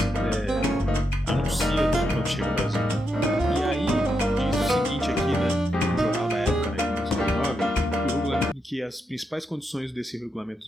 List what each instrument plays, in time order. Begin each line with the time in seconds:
0.00 upright bass G1, high bongo, low bongo, high conga, high timbale
0.14 grand piano F3 G3 A#3 D#4, high timbale, maracas
0.32 high bongo, high conga, maracas
0.48 tenor saxophone C4, high bongo, high conga, maracas
0.55 grand piano F3 A3 A#3 C#4
0.63 tenor saxophone C#4, high bongo, high conga, high timbale, claves, maracas
0.80 upright bass F#1, high conga, maracas
0.86 grand piano F3 A3 A#3 D#4
0.95 high bongo, high conga, high timbale, maracas
1.12 high bongo, high conga, high timbale, claves, maracas
1.27 upright bass F1, grand piano E3 G#3 A#3 C#4, high bongo, low bongo, high conga, maracas
1.44 high bongo, high conga, high timbale, maracas
1.60 grand piano G3 G#3 A#3 D#4, high bongo, high conga, high timbale, claves, maracas
1.77 tenor saxophone D#4, high timbale, maracas
1.93 tenor saxophone F4, high bongo, high conga, maracas
1.99 grand piano G3 G#3 A#3 D#4
2.09 upright bass C2, low conga, high timbale, claves, maracas
2.25 high bongo, high conga, low conga, high timbale, maracas
2.40 grand piano G3 G#3 A#3 D#4, high conga, maracas
2.58 upright bass A1, high bongo, low bongo, high timbale, claves, maracas
2.73 grand piano G3 G#3 A#3 D#4, high conga, high timbale, maracas
2.90 tenor saxophone C4, high bongo, high conga, maracas
3.07 tenor saxophone D4, high bongo, high conga, maracas
3.13 grand piano G3 A3 C4 D#4
3.22 tenor saxophone D#4, high bongo, high conga, high timbale, claves, maracas
3.34 high timbale
3.39 upright bass D2, tenor saxophone F4, high conga, maracas
3.44 grand piano G3 A3 C4 D#4, high timbale
3.56 tenor saxophone F#4, high bongo, high conga, maracas
3.65 high timbale
3.72 tenor saxophone D4, high bongo, high conga, claves, maracas
3.86 upright bass G1, grand piano F#3 A3 C4 D#4, tenor saxophone D#4, high bongo, low bongo, high conga, low timbale, maracas
3.98 low timbale
4.05 tenor saxophone C4, high bongo, maracas
4.09 low timbale
4.19 grand piano G3 A#3 D4 F4, tenor saxophone A#3, high bongo, high conga, high timbale, claves, maracas
4.36 tenor saxophone C4, high conga, high timbale, maracas
4.53 tenor saxophone D4, high bongo, high conga, maracas
4.60 grand piano G3 A#3 D4 F4
4.69 upright bass D2, tenor saxophone B3, low conga, high timbale, claves, maracas
4.85 tenor saxophone C4, high bongo, high conga, high timbale, maracas
4.99 grand piano G3 A#3 D4 F4, tenor saxophone D#4, high conga, maracas
5.16 upright bass F2, tenor saxophone G4, high bongo, low bongo, high conga, high timbale, low timbale, claves, maracas
5.31 grand piano G3 A#3 D4 G4, tenor saxophone D4, high conga, high timbale, maracas
5.50 high bongo, high conga, maracas
5.65 high bongo, maracas
5.73 grand piano G#3 C4 D#4 G4
5.81 high bongo, high conga, high timbale, claves, maracas
5.98 upright bass A#1, tenor saxophone D#4, high conga, maracas
6.05 grand piano G#3 C4 D#4 G4
6.13 tenor saxophone F4, high bongo, high conga, high timbale, maracas
6.30 high bongo, high conga, high timbale, claves, maracas
6.45 upright bass D#2, grand piano G#3 C4 D4 G4, tenor saxophone G#4, high bongo, low bongo, high conga, low timbale, maracas
6.63 high bongo, high timbale, maracas
6.78 grand piano G3 A#3 D4 F4, high bongo, high conga, high timbale, claves, maracas
6.95 high conga, high timbale, maracas
7.11 high bongo, high conga, maracas
7.18 grand piano G3 A#3 D4 G4
7.27 upright bass D#2, low conga, high timbale, claves, maracas
7.44 high bongo, high conga, high timbale, maracas
7.59 grand piano G3 A#3 D4 F4, high conga, maracas
7.76 upright bass D#2, high bongo, low bongo, high timbale, claves, maracas
7.92 grand piano G3 A#3 D4 F4, high timbale, maracas
8.09 high bongo, high conga, maracas
8.25 high bongo, high conga, maracas
8.32 grand piano G3 A#3 D4 F4
8.41 high bongo, high conga, high timbale, claves, maracas